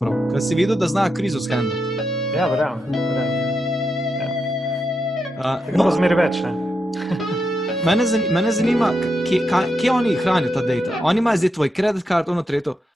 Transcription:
X:1
M:6/8
L:1/8
Q:3/8=42
K:Bmix
V:1 name="Lead electric guitar"
z3 A c d | e4- e z | z3 A c2 | B4- B z |]
V:2 name="Tine electric piano"
[B,,A,CDB]6 | [C,B,CEB]6 | [F,CDAg]6 | [E,B,CFG]6 |]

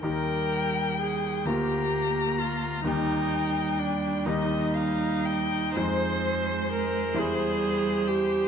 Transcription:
X:1
M:6/8
L:1/8
Q:3/8=43
K:Eb
V:1 name="Violin"
g3 b3 | g3 e f g | c6 |]
V:2 name="Viola"
B2 A G2 F | E2 D E3 | c2 B A2 G |]
V:3 name="Grand piano"
[E,,EGB]3 [D,,B,FB]3 | [E,,B,EG]3 [E,,B,EG]3 | [F,,A,Ec]3 [=E,,G,=Ec]3 |]
V:4 name="Cello" clef=bass
G,3 B,3 | G,6 | A,3 G,3 |]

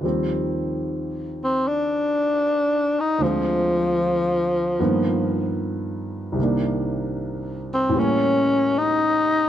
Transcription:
X:1
M:4/4
L:1/8
Q:"Swing" 1/4=76
K:Eb
V:1 name="Tenor saxophone"
z3 C D3 E | F,6 z2 | z3 C ^C2 E2 |]
V:2 name="Grand piano" clef=bass
[E,,E,F,G,C]8 | [D,,D,F,A,C]4 [G,,^D,F,^A,=B,]4 | [C,,C,E,B,D]4 [=A,,=E,G,B,^C]4 |]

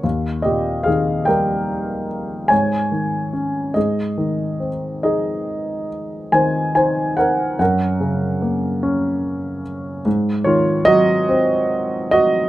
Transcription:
X:1
M:6/8
L:1/8
Q:3/8=48
K:Abmix
V:1 name="Grand piano"
z [=Ge] [Af] [B=g]3 | [da]3 [Ae]2 z | [Ae]3 [ca] [ca] [Bg] | [Bg]4- [Bg] z |
z [Fd] [Ge]3 [Ge] |]
V:2 name="Grand piano" clef=bass
E,, B,, E, =G,3 | A,, E, D A,, E, C | E3 E, E C | G,, D, B, D3 |
A,, E, G, C3 |]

